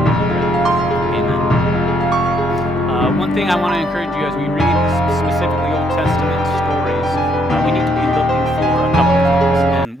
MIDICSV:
0, 0, Header, 1, 2, 480
1, 0, Start_track
1, 0, Tempo, 491803
1, 43, Time_signature, 3, 2, 24, 8
1, 2444, Tempo, 516796
1, 4844, Tempo, 480000
1, 9606, End_track
2, 0, Start_track
2, 0, Title_t, "Grand piano"
2, 0, Program_c, 0, 0
2, 0, Control_c, 0, 64, 127
2, 55, Note_on_c, 0, 29, 94
2, 60, Control_c, 0, 64, 0
2, 62, Note_on_c, 0, 41, 94
2, 179, Note_on_c, 0, 56, 68
2, 246, Control_c, 0, 64, 127
2, 296, Note_on_c, 0, 65, 77
2, 358, Note_off_c, 0, 56, 0
2, 407, Note_on_c, 0, 68, 85
2, 476, Note_off_c, 0, 65, 0
2, 526, Note_on_c, 0, 77, 92
2, 591, Note_off_c, 0, 68, 0
2, 637, Note_on_c, 0, 84, 118
2, 709, Note_off_c, 0, 77, 0
2, 769, Note_on_c, 0, 77, 80
2, 825, Note_off_c, 0, 84, 0
2, 884, Note_on_c, 0, 68, 81
2, 951, Note_off_c, 0, 77, 0
2, 998, Note_on_c, 0, 65, 80
2, 1069, Note_off_c, 0, 68, 0
2, 1123, Note_on_c, 0, 56, 79
2, 1186, Note_off_c, 0, 65, 0
2, 1250, Note_on_c, 0, 48, 72
2, 1307, Note_off_c, 0, 56, 0
2, 1366, Note_on_c, 0, 56, 79
2, 1431, Note_off_c, 0, 48, 0
2, 1435, Note_off_c, 0, 29, 0
2, 1439, Note_off_c, 0, 41, 0
2, 1466, Note_on_c, 0, 29, 93
2, 1476, Note_on_c, 0, 41, 88
2, 1477, Note_off_c, 0, 56, 0
2, 1486, Control_c, 0, 64, 0
2, 1595, Note_on_c, 0, 56, 68
2, 1672, Control_c, 0, 64, 127
2, 1707, Note_on_c, 0, 65, 71
2, 1785, Note_off_c, 0, 56, 0
2, 1832, Note_on_c, 0, 68, 76
2, 1902, Note_off_c, 0, 65, 0
2, 1956, Note_on_c, 0, 77, 82
2, 2025, Note_off_c, 0, 68, 0
2, 2067, Note_on_c, 0, 85, 99
2, 2149, Note_off_c, 0, 77, 0
2, 2202, Note_on_c, 0, 77, 75
2, 2266, Note_off_c, 0, 85, 0
2, 2323, Note_on_c, 0, 68, 73
2, 2396, Note_off_c, 0, 77, 0
2, 2436, Note_on_c, 0, 65, 69
2, 2516, Note_off_c, 0, 68, 0
2, 2552, Note_on_c, 0, 56, 64
2, 2631, Note_off_c, 0, 65, 0
2, 2677, Note_on_c, 0, 53, 57
2, 2751, Note_off_c, 0, 56, 0
2, 2804, Note_on_c, 0, 56, 60
2, 2876, Note_off_c, 0, 53, 0
2, 2891, Note_off_c, 0, 29, 0
2, 2895, Note_off_c, 0, 41, 0
2, 2906, Note_on_c, 0, 31, 75
2, 2916, Note_on_c, 0, 43, 80
2, 2928, Note_off_c, 0, 56, 0
2, 2948, Control_c, 0, 64, 0
2, 3047, Note_on_c, 0, 55, 62
2, 3094, Control_c, 0, 64, 127
2, 3171, Note_on_c, 0, 62, 57
2, 3246, Note_off_c, 0, 55, 0
2, 3288, Note_on_c, 0, 67, 65
2, 3369, Note_off_c, 0, 62, 0
2, 3413, Note_on_c, 0, 74, 70
2, 3488, Note_off_c, 0, 67, 0
2, 3539, Note_on_c, 0, 83, 85
2, 3611, Note_off_c, 0, 74, 0
2, 3674, Note_on_c, 0, 74, 64
2, 3734, Note_off_c, 0, 83, 0
2, 3792, Note_on_c, 0, 67, 58
2, 3863, Note_off_c, 0, 74, 0
2, 3904, Note_on_c, 0, 62, 62
2, 3982, Note_off_c, 0, 67, 0
2, 4024, Note_on_c, 0, 55, 62
2, 4098, Note_off_c, 0, 62, 0
2, 4153, Note_on_c, 0, 50, 60
2, 4219, Note_off_c, 0, 55, 0
2, 4269, Note_on_c, 0, 55, 56
2, 4335, Note_off_c, 0, 31, 0
2, 4340, Note_off_c, 0, 43, 0
2, 4340, Note_off_c, 0, 50, 0
2, 4377, Note_on_c, 0, 29, 81
2, 4384, Note_off_c, 0, 55, 0
2, 4389, Note_on_c, 0, 41, 86
2, 4390, Note_on_c, 0, 80, 106
2, 4402, Control_c, 0, 64, 0
2, 4493, Note_on_c, 0, 63, 70
2, 4527, Control_c, 0, 64, 127
2, 4531, Note_on_c, 0, 72, 67
2, 4632, Note_off_c, 0, 80, 0
2, 4680, Note_off_c, 0, 63, 0
2, 4690, Note_on_c, 0, 77, 73
2, 4779, Note_off_c, 0, 72, 0
2, 4837, Note_on_c, 0, 68, 78
2, 4941, Note_off_c, 0, 77, 0
2, 4969, Note_on_c, 0, 63, 66
2, 5001, Note_on_c, 0, 77, 80
2, 5101, Note_off_c, 0, 68, 0
2, 5163, Note_off_c, 0, 63, 0
2, 5170, Note_on_c, 0, 72, 70
2, 5264, Note_off_c, 0, 77, 0
2, 5333, Note_on_c, 0, 77, 73
2, 5429, Note_off_c, 0, 72, 0
2, 5462, Note_on_c, 0, 63, 71
2, 5500, Note_on_c, 0, 79, 68
2, 5590, Note_off_c, 0, 77, 0
2, 5650, Note_off_c, 0, 63, 0
2, 5652, Note_on_c, 0, 72, 78
2, 5658, Note_off_c, 0, 79, 0
2, 5772, Note_off_c, 0, 29, 0
2, 5779, Note_off_c, 0, 41, 0
2, 5802, Note_on_c, 0, 29, 86
2, 5811, Note_on_c, 0, 41, 82
2, 5813, Note_on_c, 0, 79, 79
2, 5815, Note_off_c, 0, 72, 0
2, 5836, Control_c, 0, 64, 0
2, 5933, Note_on_c, 0, 62, 63
2, 5969, Note_on_c, 0, 71, 67
2, 5989, Control_c, 0, 64, 127
2, 6073, Note_off_c, 0, 79, 0
2, 6129, Note_off_c, 0, 62, 0
2, 6140, Note_on_c, 0, 79, 73
2, 6231, Note_off_c, 0, 71, 0
2, 6291, Note_on_c, 0, 67, 75
2, 6397, Note_off_c, 0, 79, 0
2, 6425, Note_on_c, 0, 62, 73
2, 6461, Note_on_c, 0, 79, 81
2, 6552, Note_off_c, 0, 67, 0
2, 6615, Note_off_c, 0, 62, 0
2, 6616, Note_on_c, 0, 71, 77
2, 6717, Note_off_c, 0, 79, 0
2, 6787, Note_on_c, 0, 79, 80
2, 6873, Note_off_c, 0, 71, 0
2, 6890, Note_on_c, 0, 62, 77
2, 6927, Note_on_c, 0, 80, 87
2, 7037, Note_off_c, 0, 79, 0
2, 7084, Note_off_c, 0, 62, 0
2, 7089, Note_on_c, 0, 71, 69
2, 7091, Note_off_c, 0, 80, 0
2, 7208, Note_off_c, 0, 29, 0
2, 7213, Note_off_c, 0, 41, 0
2, 7243, Note_on_c, 0, 27, 81
2, 7251, Note_off_c, 0, 71, 0
2, 7252, Note_on_c, 0, 39, 97
2, 7258, Note_on_c, 0, 79, 86
2, 7270, Control_c, 0, 64, 0
2, 7365, Note_on_c, 0, 63, 73
2, 7399, Note_on_c, 0, 72, 73
2, 7418, Control_c, 0, 64, 127
2, 7510, Note_off_c, 0, 79, 0
2, 7553, Note_on_c, 0, 79, 72
2, 7559, Note_off_c, 0, 63, 0
2, 7660, Note_off_c, 0, 72, 0
2, 7717, Note_on_c, 0, 67, 80
2, 7817, Note_off_c, 0, 79, 0
2, 7831, Note_on_c, 0, 63, 79
2, 7887, Note_on_c, 0, 79, 82
2, 7979, Note_off_c, 0, 67, 0
2, 8033, Note_off_c, 0, 63, 0
2, 8047, Note_on_c, 0, 72, 88
2, 8145, Note_off_c, 0, 79, 0
2, 8215, Note_on_c, 0, 79, 90
2, 8304, Note_off_c, 0, 72, 0
2, 8331, Note_on_c, 0, 63, 88
2, 8377, Note_on_c, 0, 80, 98
2, 8469, Note_off_c, 0, 79, 0
2, 8523, Note_off_c, 0, 63, 0
2, 8532, Note_on_c, 0, 72, 79
2, 8534, Note_off_c, 0, 80, 0
2, 8647, Note_off_c, 0, 27, 0
2, 8651, Note_off_c, 0, 39, 0
2, 8688, Note_on_c, 0, 29, 87
2, 8693, Note_off_c, 0, 72, 0
2, 8693, Note_on_c, 0, 41, 105
2, 8697, Note_on_c, 0, 80, 114
2, 8708, Control_c, 0, 64, 0
2, 8816, Note_on_c, 0, 61, 82
2, 8846, Note_on_c, 0, 73, 83
2, 8871, Control_c, 0, 64, 127
2, 8952, Note_off_c, 0, 80, 0
2, 9005, Note_on_c, 0, 77, 89
2, 9006, Note_off_c, 0, 61, 0
2, 9104, Note_off_c, 0, 73, 0
2, 9164, Note_on_c, 0, 68, 94
2, 9261, Note_off_c, 0, 77, 0
2, 9285, Note_on_c, 0, 61, 76
2, 9317, Note_on_c, 0, 77, 87
2, 9418, Note_off_c, 0, 68, 0
2, 9475, Note_off_c, 0, 61, 0
2, 9479, Note_on_c, 0, 73, 79
2, 9574, Note_off_c, 0, 77, 0
2, 9606, Note_off_c, 0, 29, 0
2, 9606, Note_off_c, 0, 41, 0
2, 9606, Note_off_c, 0, 73, 0
2, 9606, End_track
0, 0, End_of_file